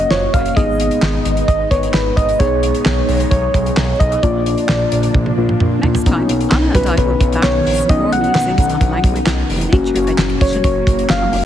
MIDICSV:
0, 0, Header, 1, 6, 480
1, 0, Start_track
1, 0, Tempo, 458015
1, 592, Time_signature, 4, 2, 24, 8
1, 11987, End_track
2, 0, Start_track
2, 0, Title_t, "Soft synth lead"
2, 0, Program_c, 0, 80
2, 0, Note_on_c, 0, 75, 99
2, 111, Note_on_c, 0, 73, 99
2, 127, Note_off_c, 0, 75, 0
2, 354, Note_on_c, 0, 77, 104
2, 370, Note_off_c, 0, 73, 0
2, 592, Note_on_c, 0, 75, 112
2, 608, Note_off_c, 0, 77, 0
2, 1543, Note_off_c, 0, 75, 0
2, 1549, Note_on_c, 0, 75, 98
2, 1774, Note_off_c, 0, 75, 0
2, 1790, Note_on_c, 0, 73, 93
2, 2014, Note_off_c, 0, 73, 0
2, 2029, Note_on_c, 0, 71, 90
2, 2254, Note_off_c, 0, 71, 0
2, 2268, Note_on_c, 0, 75, 96
2, 2508, Note_on_c, 0, 73, 102
2, 2524, Note_off_c, 0, 75, 0
2, 3460, Note_off_c, 0, 73, 0
2, 3466, Note_on_c, 0, 73, 97
2, 4188, Note_on_c, 0, 75, 95
2, 4204, Note_off_c, 0, 73, 0
2, 4432, Note_on_c, 0, 74, 101
2, 4448, Note_off_c, 0, 75, 0
2, 5872, Note_off_c, 0, 74, 0
2, 7075, Note_on_c, 0, 71, 82
2, 7297, Note_off_c, 0, 71, 0
2, 7314, Note_on_c, 0, 71, 88
2, 7793, Note_on_c, 0, 73, 97
2, 7809, Note_off_c, 0, 71, 0
2, 8274, Note_on_c, 0, 75, 108
2, 8289, Note_off_c, 0, 73, 0
2, 8508, Note_off_c, 0, 75, 0
2, 8514, Note_on_c, 0, 78, 111
2, 9432, Note_off_c, 0, 78, 0
2, 10915, Note_on_c, 0, 73, 82
2, 11137, Note_off_c, 0, 73, 0
2, 11153, Note_on_c, 0, 73, 88
2, 11599, Note_off_c, 0, 73, 0
2, 11634, Note_on_c, 0, 77, 98
2, 11987, Note_off_c, 0, 77, 0
2, 11987, End_track
3, 0, Start_track
3, 0, Title_t, "Synth keys"
3, 0, Program_c, 1, 88
3, 0, Note_on_c, 1, 58, 66
3, 0, Note_on_c, 1, 61, 60
3, 0, Note_on_c, 1, 66, 71
3, 553, Note_off_c, 1, 58, 0
3, 553, Note_off_c, 1, 66, 0
3, 554, Note_off_c, 1, 61, 0
3, 592, Note_on_c, 1, 63, 59
3, 592, Note_on_c, 1, 68, 70
3, 593, Note_on_c, 1, 59, 65
3, 1768, Note_off_c, 1, 63, 0
3, 1768, Note_off_c, 1, 68, 0
3, 1769, Note_off_c, 1, 59, 0
3, 1792, Note_on_c, 1, 59, 52
3, 1793, Note_on_c, 1, 63, 50
3, 1793, Note_on_c, 1, 71, 57
3, 2500, Note_off_c, 1, 59, 0
3, 2500, Note_off_c, 1, 63, 0
3, 2511, Note_on_c, 1, 68, 73
3, 2512, Note_on_c, 1, 59, 66
3, 2512, Note_on_c, 1, 63, 62
3, 2513, Note_off_c, 1, 71, 0
3, 4393, Note_off_c, 1, 68, 0
3, 4394, Note_off_c, 1, 59, 0
3, 4394, Note_off_c, 1, 63, 0
3, 4432, Note_on_c, 1, 58, 67
3, 4433, Note_on_c, 1, 62, 64
3, 4433, Note_on_c, 1, 65, 74
3, 5608, Note_off_c, 1, 58, 0
3, 5609, Note_off_c, 1, 62, 0
3, 5609, Note_off_c, 1, 65, 0
3, 5632, Note_on_c, 1, 58, 60
3, 5632, Note_on_c, 1, 65, 68
3, 5633, Note_on_c, 1, 62, 57
3, 6352, Note_off_c, 1, 58, 0
3, 6352, Note_on_c, 1, 59, 80
3, 6352, Note_on_c, 1, 63, 92
3, 6353, Note_off_c, 1, 62, 0
3, 6353, Note_off_c, 1, 65, 0
3, 6353, Note_on_c, 1, 61, 74
3, 8234, Note_off_c, 1, 59, 0
3, 8234, Note_off_c, 1, 61, 0
3, 8234, Note_off_c, 1, 63, 0
3, 8273, Note_on_c, 1, 59, 67
3, 8274, Note_on_c, 1, 61, 62
3, 8274, Note_on_c, 1, 63, 75
3, 10154, Note_off_c, 1, 59, 0
3, 10155, Note_off_c, 1, 61, 0
3, 10155, Note_off_c, 1, 63, 0
3, 10191, Note_on_c, 1, 61, 75
3, 10191, Note_on_c, 1, 66, 88
3, 10192, Note_on_c, 1, 58, 81
3, 11987, Note_off_c, 1, 58, 0
3, 11987, Note_off_c, 1, 61, 0
3, 11987, Note_off_c, 1, 66, 0
3, 11987, End_track
4, 0, Start_track
4, 0, Title_t, "String machine"
4, 0, Program_c, 2, 50
4, 0, Note_on_c, 2, 58, 72
4, 0, Note_on_c, 2, 61, 70
4, 0, Note_on_c, 2, 66, 88
4, 553, Note_off_c, 2, 58, 0
4, 553, Note_off_c, 2, 61, 0
4, 572, Note_off_c, 2, 66, 0
4, 590, Note_on_c, 2, 56, 79
4, 590, Note_on_c, 2, 63, 88
4, 592, Note_on_c, 2, 59, 71
4, 2492, Note_off_c, 2, 56, 0
4, 2492, Note_off_c, 2, 63, 0
4, 2512, Note_on_c, 2, 56, 80
4, 2512, Note_on_c, 2, 63, 85
4, 4394, Note_off_c, 2, 59, 0
4, 4413, Note_off_c, 2, 56, 0
4, 4413, Note_off_c, 2, 63, 0
4, 4431, Note_on_c, 2, 58, 70
4, 4431, Note_on_c, 2, 62, 85
4, 4433, Note_on_c, 2, 53, 81
4, 6333, Note_off_c, 2, 53, 0
4, 6333, Note_off_c, 2, 58, 0
4, 6333, Note_off_c, 2, 62, 0
4, 6354, Note_on_c, 2, 51, 78
4, 6354, Note_on_c, 2, 59, 73
4, 6354, Note_on_c, 2, 61, 91
4, 8254, Note_off_c, 2, 61, 0
4, 8271, Note_on_c, 2, 63, 85
4, 10155, Note_off_c, 2, 51, 0
4, 10155, Note_off_c, 2, 59, 0
4, 10173, Note_off_c, 2, 63, 0
4, 10191, Note_on_c, 2, 54, 79
4, 10191, Note_on_c, 2, 58, 71
4, 10192, Note_on_c, 2, 61, 84
4, 11987, Note_off_c, 2, 54, 0
4, 11987, Note_off_c, 2, 58, 0
4, 11987, Note_off_c, 2, 61, 0
4, 11987, End_track
5, 0, Start_track
5, 0, Title_t, "Analog synth bass"
5, 0, Program_c, 3, 38
5, 113, Note_on_c, 3, 30, 103
5, 281, Note_off_c, 3, 30, 0
5, 355, Note_on_c, 3, 30, 97
5, 522, Note_off_c, 3, 30, 0
5, 594, Note_on_c, 3, 32, 104
5, 930, Note_off_c, 3, 32, 0
5, 1072, Note_on_c, 3, 32, 105
5, 1240, Note_off_c, 3, 32, 0
5, 1313, Note_on_c, 3, 32, 95
5, 1481, Note_off_c, 3, 32, 0
5, 1552, Note_on_c, 3, 32, 108
5, 1720, Note_off_c, 3, 32, 0
5, 1792, Note_on_c, 3, 32, 95
5, 1960, Note_off_c, 3, 32, 0
5, 2032, Note_on_c, 3, 32, 101
5, 2200, Note_off_c, 3, 32, 0
5, 2274, Note_on_c, 3, 32, 103
5, 2442, Note_off_c, 3, 32, 0
5, 2514, Note_on_c, 3, 35, 106
5, 2849, Note_off_c, 3, 35, 0
5, 2993, Note_on_c, 3, 35, 103
5, 3161, Note_off_c, 3, 35, 0
5, 3232, Note_on_c, 3, 35, 102
5, 3400, Note_off_c, 3, 35, 0
5, 3472, Note_on_c, 3, 35, 104
5, 3640, Note_off_c, 3, 35, 0
5, 3712, Note_on_c, 3, 35, 102
5, 3880, Note_off_c, 3, 35, 0
5, 3953, Note_on_c, 3, 35, 110
5, 4121, Note_off_c, 3, 35, 0
5, 4196, Note_on_c, 3, 35, 96
5, 4363, Note_off_c, 3, 35, 0
5, 4434, Note_on_c, 3, 34, 103
5, 4769, Note_off_c, 3, 34, 0
5, 4913, Note_on_c, 3, 34, 103
5, 5081, Note_off_c, 3, 34, 0
5, 5152, Note_on_c, 3, 34, 102
5, 5320, Note_off_c, 3, 34, 0
5, 5392, Note_on_c, 3, 34, 107
5, 5560, Note_off_c, 3, 34, 0
5, 5631, Note_on_c, 3, 34, 100
5, 5800, Note_off_c, 3, 34, 0
5, 5874, Note_on_c, 3, 34, 106
5, 6042, Note_off_c, 3, 34, 0
5, 6114, Note_on_c, 3, 34, 104
5, 6281, Note_off_c, 3, 34, 0
5, 6354, Note_on_c, 3, 35, 110
5, 6521, Note_off_c, 3, 35, 0
5, 6592, Note_on_c, 3, 35, 104
5, 6760, Note_off_c, 3, 35, 0
5, 6832, Note_on_c, 3, 35, 105
5, 7000, Note_off_c, 3, 35, 0
5, 7071, Note_on_c, 3, 35, 103
5, 7239, Note_off_c, 3, 35, 0
5, 7312, Note_on_c, 3, 35, 117
5, 7480, Note_off_c, 3, 35, 0
5, 7551, Note_on_c, 3, 35, 103
5, 7720, Note_off_c, 3, 35, 0
5, 7794, Note_on_c, 3, 35, 98
5, 7961, Note_off_c, 3, 35, 0
5, 8032, Note_on_c, 3, 34, 86
5, 8200, Note_off_c, 3, 34, 0
5, 8273, Note_on_c, 3, 35, 110
5, 8441, Note_off_c, 3, 35, 0
5, 8511, Note_on_c, 3, 35, 99
5, 8680, Note_off_c, 3, 35, 0
5, 8751, Note_on_c, 3, 35, 107
5, 8920, Note_off_c, 3, 35, 0
5, 8990, Note_on_c, 3, 35, 103
5, 9159, Note_off_c, 3, 35, 0
5, 9232, Note_on_c, 3, 35, 111
5, 9400, Note_off_c, 3, 35, 0
5, 9471, Note_on_c, 3, 35, 102
5, 9640, Note_off_c, 3, 35, 0
5, 9711, Note_on_c, 3, 35, 99
5, 9880, Note_off_c, 3, 35, 0
5, 9950, Note_on_c, 3, 29, 95
5, 10119, Note_off_c, 3, 29, 0
5, 10193, Note_on_c, 3, 30, 112
5, 10361, Note_off_c, 3, 30, 0
5, 10429, Note_on_c, 3, 30, 105
5, 10599, Note_off_c, 3, 30, 0
5, 10670, Note_on_c, 3, 30, 111
5, 10839, Note_off_c, 3, 30, 0
5, 10910, Note_on_c, 3, 30, 94
5, 11079, Note_off_c, 3, 30, 0
5, 11151, Note_on_c, 3, 30, 108
5, 11320, Note_off_c, 3, 30, 0
5, 11391, Note_on_c, 3, 30, 103
5, 11559, Note_off_c, 3, 30, 0
5, 11631, Note_on_c, 3, 30, 93
5, 11800, Note_off_c, 3, 30, 0
5, 11873, Note_on_c, 3, 29, 91
5, 11987, Note_off_c, 3, 29, 0
5, 11987, End_track
6, 0, Start_track
6, 0, Title_t, "Drums"
6, 0, Note_on_c, 9, 42, 45
6, 102, Note_off_c, 9, 42, 0
6, 111, Note_on_c, 9, 38, 116
6, 215, Note_off_c, 9, 38, 0
6, 354, Note_on_c, 9, 42, 70
6, 355, Note_on_c, 9, 36, 93
6, 459, Note_off_c, 9, 42, 0
6, 460, Note_off_c, 9, 36, 0
6, 477, Note_on_c, 9, 42, 51
6, 581, Note_off_c, 9, 42, 0
6, 594, Note_on_c, 9, 36, 110
6, 596, Note_on_c, 9, 42, 68
6, 699, Note_off_c, 9, 36, 0
6, 701, Note_off_c, 9, 42, 0
6, 835, Note_on_c, 9, 42, 77
6, 940, Note_off_c, 9, 42, 0
6, 954, Note_on_c, 9, 42, 49
6, 1058, Note_off_c, 9, 42, 0
6, 1073, Note_on_c, 9, 38, 116
6, 1073, Note_on_c, 9, 39, 100
6, 1178, Note_off_c, 9, 38, 0
6, 1178, Note_off_c, 9, 39, 0
6, 1314, Note_on_c, 9, 42, 82
6, 1419, Note_off_c, 9, 42, 0
6, 1434, Note_on_c, 9, 42, 52
6, 1539, Note_off_c, 9, 42, 0
6, 1552, Note_on_c, 9, 36, 90
6, 1553, Note_on_c, 9, 42, 71
6, 1657, Note_off_c, 9, 36, 0
6, 1658, Note_off_c, 9, 42, 0
6, 1792, Note_on_c, 9, 36, 88
6, 1798, Note_on_c, 9, 42, 73
6, 1897, Note_off_c, 9, 36, 0
6, 1903, Note_off_c, 9, 42, 0
6, 1918, Note_on_c, 9, 42, 46
6, 2023, Note_off_c, 9, 42, 0
6, 2032, Note_on_c, 9, 38, 115
6, 2032, Note_on_c, 9, 39, 93
6, 2137, Note_off_c, 9, 38, 0
6, 2137, Note_off_c, 9, 39, 0
6, 2275, Note_on_c, 9, 36, 91
6, 2276, Note_on_c, 9, 42, 71
6, 2380, Note_off_c, 9, 36, 0
6, 2381, Note_off_c, 9, 42, 0
6, 2397, Note_on_c, 9, 42, 52
6, 2501, Note_off_c, 9, 42, 0
6, 2514, Note_on_c, 9, 36, 113
6, 2515, Note_on_c, 9, 42, 70
6, 2619, Note_off_c, 9, 36, 0
6, 2620, Note_off_c, 9, 42, 0
6, 2756, Note_on_c, 9, 42, 81
6, 2860, Note_off_c, 9, 42, 0
6, 2876, Note_on_c, 9, 42, 47
6, 2981, Note_off_c, 9, 42, 0
6, 2994, Note_on_c, 9, 38, 119
6, 2994, Note_on_c, 9, 39, 98
6, 3099, Note_off_c, 9, 38, 0
6, 3099, Note_off_c, 9, 39, 0
6, 3235, Note_on_c, 9, 46, 57
6, 3339, Note_off_c, 9, 46, 0
6, 3355, Note_on_c, 9, 42, 52
6, 3460, Note_off_c, 9, 42, 0
6, 3473, Note_on_c, 9, 36, 91
6, 3474, Note_on_c, 9, 42, 71
6, 3577, Note_off_c, 9, 36, 0
6, 3579, Note_off_c, 9, 42, 0
6, 3712, Note_on_c, 9, 36, 92
6, 3717, Note_on_c, 9, 42, 76
6, 3817, Note_off_c, 9, 36, 0
6, 3822, Note_off_c, 9, 42, 0
6, 3838, Note_on_c, 9, 42, 45
6, 3943, Note_off_c, 9, 42, 0
6, 3952, Note_on_c, 9, 38, 116
6, 3952, Note_on_c, 9, 39, 98
6, 4057, Note_off_c, 9, 38, 0
6, 4057, Note_off_c, 9, 39, 0
6, 4195, Note_on_c, 9, 36, 91
6, 4197, Note_on_c, 9, 42, 68
6, 4300, Note_off_c, 9, 36, 0
6, 4302, Note_off_c, 9, 42, 0
6, 4317, Note_on_c, 9, 42, 54
6, 4422, Note_off_c, 9, 42, 0
6, 4435, Note_on_c, 9, 36, 114
6, 4436, Note_on_c, 9, 42, 68
6, 4539, Note_off_c, 9, 36, 0
6, 4541, Note_off_c, 9, 42, 0
6, 4677, Note_on_c, 9, 42, 78
6, 4781, Note_off_c, 9, 42, 0
6, 4795, Note_on_c, 9, 42, 46
6, 4900, Note_off_c, 9, 42, 0
6, 4914, Note_on_c, 9, 38, 122
6, 4914, Note_on_c, 9, 39, 102
6, 5019, Note_off_c, 9, 38, 0
6, 5019, Note_off_c, 9, 39, 0
6, 5154, Note_on_c, 9, 42, 82
6, 5259, Note_off_c, 9, 42, 0
6, 5271, Note_on_c, 9, 42, 53
6, 5376, Note_off_c, 9, 42, 0
6, 5392, Note_on_c, 9, 36, 90
6, 5393, Note_on_c, 9, 48, 60
6, 5497, Note_off_c, 9, 36, 0
6, 5498, Note_off_c, 9, 48, 0
6, 5513, Note_on_c, 9, 48, 57
6, 5618, Note_off_c, 9, 48, 0
6, 5754, Note_on_c, 9, 47, 65
6, 5859, Note_off_c, 9, 47, 0
6, 5872, Note_on_c, 9, 45, 86
6, 5977, Note_off_c, 9, 45, 0
6, 6113, Note_on_c, 9, 43, 100
6, 6218, Note_off_c, 9, 43, 0
6, 6233, Note_on_c, 9, 43, 94
6, 6338, Note_off_c, 9, 43, 0
6, 6352, Note_on_c, 9, 42, 69
6, 6354, Note_on_c, 9, 36, 114
6, 6457, Note_off_c, 9, 42, 0
6, 6459, Note_off_c, 9, 36, 0
6, 6594, Note_on_c, 9, 42, 85
6, 6699, Note_off_c, 9, 42, 0
6, 6713, Note_on_c, 9, 42, 49
6, 6817, Note_off_c, 9, 42, 0
6, 6830, Note_on_c, 9, 38, 124
6, 6830, Note_on_c, 9, 39, 106
6, 6935, Note_off_c, 9, 38, 0
6, 6935, Note_off_c, 9, 39, 0
6, 7071, Note_on_c, 9, 36, 99
6, 7072, Note_on_c, 9, 42, 83
6, 7176, Note_off_c, 9, 36, 0
6, 7177, Note_off_c, 9, 42, 0
6, 7191, Note_on_c, 9, 42, 52
6, 7296, Note_off_c, 9, 42, 0
6, 7309, Note_on_c, 9, 42, 71
6, 7311, Note_on_c, 9, 36, 90
6, 7414, Note_off_c, 9, 42, 0
6, 7416, Note_off_c, 9, 36, 0
6, 7552, Note_on_c, 9, 36, 92
6, 7556, Note_on_c, 9, 42, 75
6, 7656, Note_off_c, 9, 36, 0
6, 7660, Note_off_c, 9, 42, 0
6, 7677, Note_on_c, 9, 42, 46
6, 7782, Note_off_c, 9, 42, 0
6, 7790, Note_on_c, 9, 38, 117
6, 7790, Note_on_c, 9, 39, 100
6, 7895, Note_off_c, 9, 38, 0
6, 7895, Note_off_c, 9, 39, 0
6, 8034, Note_on_c, 9, 46, 74
6, 8139, Note_off_c, 9, 46, 0
6, 8153, Note_on_c, 9, 42, 54
6, 8258, Note_off_c, 9, 42, 0
6, 8272, Note_on_c, 9, 42, 70
6, 8273, Note_on_c, 9, 36, 115
6, 8377, Note_off_c, 9, 42, 0
6, 8378, Note_off_c, 9, 36, 0
6, 8514, Note_on_c, 9, 42, 85
6, 8619, Note_off_c, 9, 42, 0
6, 8633, Note_on_c, 9, 42, 47
6, 8738, Note_off_c, 9, 42, 0
6, 8751, Note_on_c, 9, 38, 122
6, 8751, Note_on_c, 9, 39, 99
6, 8856, Note_off_c, 9, 38, 0
6, 8856, Note_off_c, 9, 39, 0
6, 8991, Note_on_c, 9, 36, 95
6, 8993, Note_on_c, 9, 42, 85
6, 9096, Note_off_c, 9, 36, 0
6, 9098, Note_off_c, 9, 42, 0
6, 9111, Note_on_c, 9, 42, 54
6, 9216, Note_off_c, 9, 42, 0
6, 9232, Note_on_c, 9, 36, 95
6, 9233, Note_on_c, 9, 42, 72
6, 9337, Note_off_c, 9, 36, 0
6, 9337, Note_off_c, 9, 42, 0
6, 9471, Note_on_c, 9, 36, 94
6, 9476, Note_on_c, 9, 42, 75
6, 9576, Note_off_c, 9, 36, 0
6, 9581, Note_off_c, 9, 42, 0
6, 9595, Note_on_c, 9, 42, 45
6, 9700, Note_off_c, 9, 42, 0
6, 9710, Note_on_c, 9, 38, 116
6, 9710, Note_on_c, 9, 39, 97
6, 9815, Note_off_c, 9, 38, 0
6, 9815, Note_off_c, 9, 39, 0
6, 9953, Note_on_c, 9, 46, 71
6, 10058, Note_off_c, 9, 46, 0
6, 10073, Note_on_c, 9, 42, 55
6, 10178, Note_off_c, 9, 42, 0
6, 10193, Note_on_c, 9, 36, 115
6, 10193, Note_on_c, 9, 42, 70
6, 10298, Note_off_c, 9, 36, 0
6, 10298, Note_off_c, 9, 42, 0
6, 10434, Note_on_c, 9, 42, 84
6, 10538, Note_off_c, 9, 42, 0
6, 10553, Note_on_c, 9, 42, 48
6, 10658, Note_off_c, 9, 42, 0
6, 10672, Note_on_c, 9, 38, 124
6, 10672, Note_on_c, 9, 39, 101
6, 10777, Note_off_c, 9, 38, 0
6, 10777, Note_off_c, 9, 39, 0
6, 10910, Note_on_c, 9, 36, 98
6, 10912, Note_on_c, 9, 42, 80
6, 11015, Note_off_c, 9, 36, 0
6, 11016, Note_off_c, 9, 42, 0
6, 11032, Note_on_c, 9, 42, 54
6, 11137, Note_off_c, 9, 42, 0
6, 11150, Note_on_c, 9, 42, 73
6, 11151, Note_on_c, 9, 36, 91
6, 11255, Note_off_c, 9, 42, 0
6, 11256, Note_off_c, 9, 36, 0
6, 11391, Note_on_c, 9, 36, 94
6, 11395, Note_on_c, 9, 42, 75
6, 11496, Note_off_c, 9, 36, 0
6, 11500, Note_off_c, 9, 42, 0
6, 11515, Note_on_c, 9, 42, 49
6, 11620, Note_off_c, 9, 42, 0
6, 11629, Note_on_c, 9, 38, 119
6, 11629, Note_on_c, 9, 39, 98
6, 11734, Note_off_c, 9, 38, 0
6, 11734, Note_off_c, 9, 39, 0
6, 11872, Note_on_c, 9, 46, 70
6, 11977, Note_off_c, 9, 46, 0
6, 11987, End_track
0, 0, End_of_file